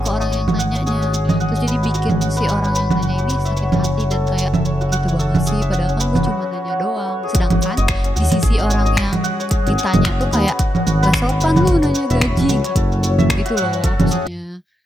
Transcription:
Already playing: analog synth bass G#1, santur C#4 F#4 G#4 B4 D#5 F#5
0.05 santur C#5, shaker
0.20 santur D#5, shaker
0.32 santur C#5, shaker
0.47 santur F#4, low conga, shaker
0.59 santur F#5, shaker
0.75 santur C#5, shaker
0.86 santur G#4, shaker
1.02 santur C#4, shaker
1.13 santur G#4, shaker
1.29 santur D#5, low conga, shaker
1.40 santur F#5, shaker
1.56 santur C#4, shaker
1.67 santur B4, shaker
1.82 santur F#4, shaker
1.94 santur F#4, shaker
2.09 santur C#4, low conga, shaker
2.21 santur F#5, shaker
2.36 santur B4, shaker
2.48 santur C#5, shaker
2.64 santur C#4, shaker
2.75 santur B4, shaker
2.90 santur F#4, low conga, shaker
3.02 analog synth bass F#1, santur F#4, shaker
3.18 santur F#4, shaker
3.29 santur C#5, shaker
3.45 santur E5, shaker
3.57 santur C#5, shaker
3.72 santur C#4, low conga, shaker
3.84 santur F#4, shaker
3.99 santur C#5, shaker
4.11 santur A4, shaker
4.27 santur C#4, shaker
4.38 santur C#5, shaker
4.54 santur E5, low conga, shaker
4.65 santur C#5, shaker
4.81 santur F#4, shaker
4.92 santur F#5, shaker
5.08 santur C#5, shaker
5.19 santur A4, shaker
5.35 santur C#4, low conga, shaker
5.46 santur G#4, shaker
5.61 santur E5, shaker
5.72 santur F#5, shaker
5.89 santur C#4, shaker
6.00 santur B4, shaker
6.15 santur F#4, low conga, shaker
6.26 santur F#4
6.42 santur C#4
6.53 santur C#5
6.70 santur F#5
6.81 santur F#4
6.96 santur A4
7.08 santur C#5
7.23 santur G#4
7.35 santur F#4, kick, closed hi-hat, shaker
7.50 analog synth bass G#1, santur F#4, closed hi-hat, low conga, shaker
7.62 santur C#5, shaker
7.77 analog synth bass F#1, santur D#5, closed hi-hat, shaker
7.88 santur C#5, finger snap, kick, closed hi-hat, shaker
8.04 santur C#4, closed hi-hat, shaker
8.16 analog synth bass D#2, santur F#4, shaker
8.31 santur C#5, closed hi-hat, low conga, shaker
8.42 analog synth bass G#1, santur G#4, kick, closed hi-hat, shaker
8.58 santur C#4, shaker
8.70 santur C#5, shaker
8.85 santur D#5, shaker
8.97 santur C#5, finger snap, kick, closed hi-hat, shaker
9.12 santur F#4, closed hi-hat, low conga, shaker
9.24 santur F#5, shaker
9.39 santur C#5, shaker
9.50 santur G#4, kick, closed hi-hat, shaker
9.66 analog synth bass G#1, santur C#4, closed hi-hat, shaker
9.78 santur G#4, shaker
9.93 analog synth bass F#1, santur D#5, closed hi-hat, low conga, shaker
10.05 finger snap, kick, closed hi-hat, shaker
10.21 santur C#4, closed hi-hat, shaker
10.32 analog synth bass D#2, santur B4, shaker
10.48 santur F#4, closed hi-hat, shaker
10.59 santur F#4, kick, closed hi-hat, shaker
10.75 santur C#4, low conga, shaker
10.86 analog synth bass G#1, santur F#5, shaker
11.02 santur B4, shaker
11.13 santur C#5, finger snap, kick, closed hi-hat, shaker
11.29 santur C#4, closed hi-hat, shaker
11.41 analog synth bass F#1, santur B4, shaker
11.56 santur F#4, low conga, shaker
11.67 santur F#4, kick, closed hi-hat, shaker
11.83 analog synth bass F#1, santur F#4, closed hi-hat, shaker
11.95 santur C#5, shaker
12.10 analog synth bass E1, santur E5, closed hi-hat, shaker
12.21 santur C#5, finger snap, kick, closed hi-hat, shaker
12.37 santur C#4, closed hi-hat, low conga, shaker
12.48 analog synth bass C#2, santur F#4, shaker
12.64 santur C#5, closed hi-hat, shaker
12.76 analog synth bass F#1, santur A4, kick, closed hi-hat, shaker
12.92 santur C#4, shaker
13.03 santur C#5, shaker
13.18 santur E5, low conga, shaker
13.30 finger snap, kick, closed hi-hat, shaker
13.45 santur F#4, closed hi-hat, shaker
13.57 santur F#5, shaker
13.73 santur C#5, shaker
13.84 santur A4, kick, closed hi-hat, shaker
14.00 analog synth bass F#1, santur C#4, closed hi-hat, low conga, shaker
14.11 santur G#4, shaker

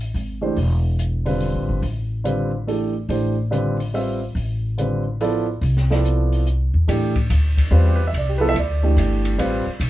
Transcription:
Already playing: upright bass A1
0.01 open hi-hat
0.14 upright bass G#1, open hi-hat
0.41 grand piano E3 A3 D4 G4 C5
0.57 upright bass E1, open hi-hat
0.99 closed hi-hat
1.25 grand piano D3 G3 C4 F4 B4, open hi-hat
1.41 open hi-hat
1.55 upright bass A1
1.69 upright bass G1
1.82 upright bass A1, open hi-hat
2.24 grand piano D3 G3 C4 F4 B4, closed hi-hat
2.67 grand piano E3 A3 D4 G4 A4, open hi-hat
3.09 upright bass A1, grand piano E3 A3 D4 G4 C5, open hi-hat
3.51 grand piano D3 G3 C4 F4 B4, closed hi-hat
3.80 open hi-hat
3.94 grand piano G3 C4 F4 B4 E5, open hi-hat
4.35 upright bass A1, open hi-hat
4.78 grand piano D3 G3 C4 F4 B4, closed hi-hat
5.21 grand piano F3 B3 E4 A4 D5, open hi-hat
5.61 upright bass C2, open hi-hat
5.77 snare
5.90 grand piano F3 B3 E4 A4 D5, snare
6.05 closed hi-hat
6.33 open hi-hat
6.47 closed hi-hat
6.74 upright bass E2
6.87 upright bass A2, grand piano E3 A3 D4 G4, ride
7.15 kick, ride
7.30 upright bass D2, hi-hat pedal, ride
7.58 kick, ride
7.71 upright bass E2, grand piano G3 C4 F4 B4
7.86 grand piano G4
7.96 grand piano B4
8.07 grand piano E5
8.13 upright bass C2, ride
8.18 grand piano D5
8.29 grand piano G4
8.38 grand piano F3 B3 E4 A4 B4
8.49 grand piano E5
8.54 upright bass D2, ride
8.59 grand piano D5
8.83 grand piano E3 A3 D4 G4
8.97 upright bass G1, hi-hat pedal, ride
9.25 ride
9.38 upright bass A1, grand piano G3 C4 F4 B4, ride
9.66 muted upright bass stroke
9.80 upright bass B1, hi-hat pedal, ride

